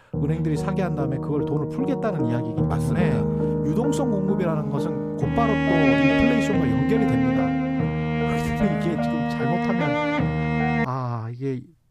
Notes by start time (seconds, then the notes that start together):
0.14 D#2
0.56 F#3 A#4
0.99 D#4 A#4
1.39 D#4 A#4
1.78 F#3 A#4
2.19 D#4 A#4
2.58 D#2
2.98 G#3 A#4
3.40 D4 A#4
3.84 D4 A#4
4.28 G#3 A#4
4.77 D4 A#4
5.23 D#2 C#4
5.67 F#4 D#5
6.09 A#4 D#5
6.53 D#2 C4
6.96 A4 F5
7.38 C5 F5
7.79 D#2 A#3
8.21 A#4 F5
8.60 G#3 D5 F5
8.98 A#3 D5 F5
9.39 A#4 F5
9.80 D4 D5 F5
10.19 D#2 A#3
10.59 A#4 F#5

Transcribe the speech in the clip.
은행들이 사게 한 다음에 그걸 돈을 풀겠다는 이야기이기 때문에 맞습니다. 유동성 공급이라는 것은 곧바로 또 인플레이션과 연결이 됩니다. 그렇기 때문에 이게 지금 잘못하면 아 이게